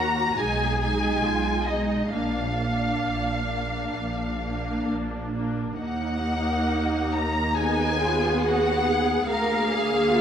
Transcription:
0.00 0.30 D#2 medium
0.00 0.39 A#3 soft
0.00 0.38 F#4 medium
0.00 0.39 F#4 soft
0.00 0.38 A#5 medium
0.00 0.40 A#5 medium
0.38 1.15 B1 medium
0.38 0.80 G#3 medium
0.38 0.79 D#4 soft
0.38 1.25 G#4 medium
0.38 0.80 G#5 medium
0.38 0.81 G#5 medium
0.81 1.67 G#3 medium
0.81 1.67 D#4 medium
0.81 1.67 G#5 medium
1.25 2.03 B1 medium
1.25 1.69 F4 medium
1.67 2.12 G#3 medium
1.67 2.12 D#4 medium
1.67 2.13 D#4 soft
1.67 2.12 D#5 medium
1.67 2.13 D#5 medium
2.12 2.93 A#1 medium
2.12 2.57 A#3 soft
2.12 5.31 D4 medium
2.12 2.56 D4 soft
2.12 4.85 F5 medium
2.57 3.48 A#3 soft
2.57 3.47 D4 soft
3.03 3.85 A#1 soft
3.50 4.40 A#3 soft
3.50 4.40 D4 soft
3.94 4.78 A#1 medium
4.41 5.33 A#3 medium
4.41 5.33 D4 medium
4.89 5.70 A#1 medium
5.35 5.79 A#3 soft
5.35 5.80 D4 medium
5.77 9.27 D#2 medium
5.77 7.56 A#3 medium
5.77 7.56 D#4 medium
5.77 7.11 F#5 medium
5.77 7.12 F#5 medium
7.13 7.59 A#5 medium
7.58 9.27 B3 medium
7.58 8.00 D#4 medium
7.58 9.30 G#4 medium
7.58 8.43 G#5 medium
7.58 8.45 G#5 medium
8.02 8.45 F4 medium
8.43 8.88 F#4 medium
8.43 9.30 F#5 medium
8.43 9.31 F#5 medium
8.87 9.31 G#4 medium
9.28 10.21 D2 medium
9.28 10.21 A#3 medium
9.28 10.21 G#4 medium
9.28 9.72 A#4 medium
9.28 10.21 F5 medium
9.73 10.14 G#4 medium
10.13 10.21 F4 medium

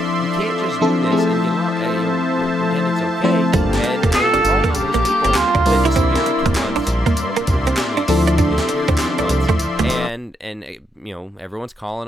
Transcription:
0.00 0.81 F3 loud
0.00 3.50 F3 medium
0.00 0.81 C4 medium
0.00 0.82 D4 medium
0.00 0.82 E4 loud
0.00 0.82 A4 loud
0.00 1.07 D5 medium
0.00 3.50 E5 medium
0.00 1.09 C6 medium
0.81 1.05 F3 medium
0.81 1.06 C4 medium
0.81 1.06 D4 medium
0.81 1.06 E4 medium
0.81 1.06 A4 loud
1.11 2.01 F3 loud
1.11 2.01 A3 medium
1.11 2.01 C4 medium
1.11 2.01 E4 medium
1.11 1.20 G#4 medium
1.11 3.51 C5 medium
1.11 5.62 A5 medium
1.19 2.04 A4 loud
3.23 3.48 F3 loud
3.23 3.48 A3 medium
3.23 3.48 C4 medium
3.23 3.48 E4 medium
3.23 3.49 C5 loud
3.53 3.79 G1 loud
3.53 3.66 G3 medium
3.53 4.43 G3 medium
3.53 8.04 A#3 medium
3.53 4.43 A#3 medium
3.53 4.43 D4 medium
3.53 4.44 F4 medium
3.53 5.63 G4 medium
3.53 4.44 A4 loud
3.53 5.64 F5 medium
3.53 kick loud
3.53 closed hi-hat medium
3.53 tambourine medium
3.73 snare medium
3.73 closed hi-hat medium
3.84 muted clean electric guitar stroke soft
3.84 closed hi-hat medium
4.03 4.12 F1 loud
4.03 4.10 A#3 medium
4.03 kick loud
4.03 closed hi-hat medium
4.13 4.72 A4 loud
4.13 snare loud
4.13 clap loud
4.13 closed hi-hat medium
4.13 tambourine loud
4.34 4.38 G1 medium
4.34 4.40 D4 medium
4.34 closed hi-hat medium
4.44 4.61 G1 medium
4.44 muted clean electric guitar stroke soft
4.44 closed hi-hat medium
4.44 tambourine medium
4.64 4.71 A#3 medium
4.64 kick medium
4.64 closed hi-hat medium
4.70 4.77 F#4 medium
4.75 4.83 A#1 medium
4.75 5.37 G4 loud
4.75 closed hi-hat medium
4.75 tambourine medium
4.94 5.03 A#1 loud
4.94 5.01 A#3 medium
4.94 closed hi-hat medium
5.05 muted clean electric guitar stroke soft
5.05 closed hi-hat medium
5.05 tambourine medium
5.24 5.34 G1 medium
5.24 5.31 C4 medium
5.24 closed hi-hat medium
5.34 5.43 D2 medium
5.34 5.87 F4 loud
5.34 snare loud
5.34 clap loud
5.34 closed hi-hat medium
5.34 tambourine loud
5.55 5.64 D2 medium
5.55 5.62 D4 medium
5.55 kick medium
5.55 closed hi-hat soft
5.65 6.16 C2 loud
5.65 6.64 G3 medium
5.65 6.65 C4 medium
5.65 6.65 D4 medium
5.65 6.65 E4 medium
5.65 6.65 A#4 loud
5.65 10.10 D5 medium
5.65 10.10 E5 medium
5.65 10.10 C6 medium
5.65 muted clean electric guitar stroke soft
5.65 open hi-hat medium
5.65 tambourine medium
5.85 5.92 E4 medium
5.85 6.76 E4 medium
5.85 closed hi-hat medium
5.96 6.08 C4 loud
5.96 kick loud
5.96 closed hi-hat medium
5.96 tambourine medium
6.15 snare medium
6.15 closed hi-hat medium
6.26 muted clean electric guitar stroke soft
6.26 closed hi-hat medium
6.46 6.55 C2 medium
6.46 6.53 A#3 medium
6.46 kick loud
6.46 closed hi-hat medium
6.55 snare loud
6.55 clap loud
6.55 closed hi-hat medium
6.55 tambourine medium
6.76 6.80 A#1 medium
6.76 6.83 D4 medium
6.76 closed hi-hat medium
6.87 7.03 A#1 medium
6.87 muted clean electric guitar stroke soft
6.87 closed hi-hat medium
6.87 tambourine medium
7.06 7.13 A#3 medium
7.06 kick medium
7.06 closed hi-hat medium
7.17 closed hi-hat loud
7.17 tambourine medium
7.36 7.43 A#3 medium
7.36 closed hi-hat medium
7.47 7.73 C2 medium
7.47 muted clean electric guitar stroke medium
7.47 kick loud
7.47 closed hi-hat medium
7.47 tambourine medium
7.67 7.74 C4 medium
7.67 closed hi-hat medium
7.77 snare loud
7.77 clap loud
7.77 closed hi-hat medium
7.77 tambourine loud
7.97 8.04 D4 medium
7.97 closed hi-hat soft
8.08 8.58 D2 medium
8.08 9.07 F3 loud
8.08 10.10 F3 medium
8.08 9.07 C4 loud
8.08 9.07 D4 medium
8.08 9.07 E4 loud
8.08 9.07 A4 loud
8.08 muted clean electric guitar stroke medium
8.08 open hi-hat medium
8.08 tambourine medium
8.27 8.34 D4 medium
8.27 closed hi-hat medium
8.38 8.51 D4 medium
8.38 kick loud
8.38 closed hi-hat medium
8.38 tambourine medium
8.58 snare medium
8.58 closed hi-hat medium
8.69 muted clean electric guitar stroke soft
8.69 closed hi-hat medium
8.88 8.97 D2 medium
8.88 8.95 C4 medium
8.88 kick loud
8.88 closed hi-hat medium
8.98 snare loud
8.98 clap loud
8.98 closed hi-hat medium
8.98 tambourine medium
9.18 9.23 C2 medium
9.18 9.25 D4 medium
9.18 closed hi-hat medium
9.29 9.45 C2 medium
9.29 muted clean electric guitar stroke soft
9.29 closed hi-hat medium
9.29 tambourine medium
9.49 9.56 A3 medium
9.49 kick medium
9.49 closed hi-hat medium
9.59 9.67 D2 medium
9.59 closed hi-hat medium
9.59 tambourine medium
9.79 9.88 D2 loud
9.79 9.86 A3 medium
9.79 closed hi-hat medium
9.90 muted clean electric guitar stroke soft
9.90 closed hi-hat medium
9.90 tambourine medium

